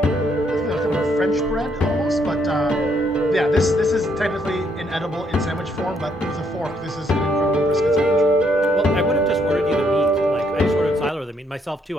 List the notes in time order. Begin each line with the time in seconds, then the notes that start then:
0.03 D3 A3 A4, frame drum
0.13 B4
0.21 A4
0.30 B4
0.38 A4
0.45 D3 B4
0.49 A3 A4
0.59 B4
0.67 D3 A4, frame drum
0.72 A3
0.76 B4
0.85 A4
0.92 D3 A3 B4, frame drum
1.01 A4
1.36 D3 A3, frame drum
1.60 D3 A3
1.81 D3 A3 D5, frame drum
2.25 D3 A3 D5, frame drum
2.48 D3 A3, frame drum
2.70 D3 A3 B4, frame drum
3.14 D3 A3 A4
3.36 D3 A3
3.56 A2 E3, frame drum
4.03 A2 E3 G4
4.24 A2 E3, frame drum
4.45 A2 E3, frame drum
4.90 A2 E3, frame drum
5.12 A2 E3
5.34 A2 E3, frame drum
5.78 A2 E3, frame drum
5.99 A2 E3, frame drum
6.21 A2 E3, frame drum
6.65 A2 E3
6.87 A2 E3
7.09 G3 D4 G4, frame drum
7.54 G3 D4 A4, frame drum
7.75 G3 D4
7.96 G3 D4, frame drum
8.40 G3 D4 B4, frame drum
8.62 G3 D4
8.83 G3 D4 G4, frame drum
9.05 B4
9.28 G3 D4, frame drum
9.49 G3 D4 A4
9.71 G3 D4 G4, frame drum
10.15 G3 D4 G4, frame drum
10.38 G3 D4
10.53 B4
10.58 A3 E4 A4, frame drum
11.01 A3 E4 A4, frame drum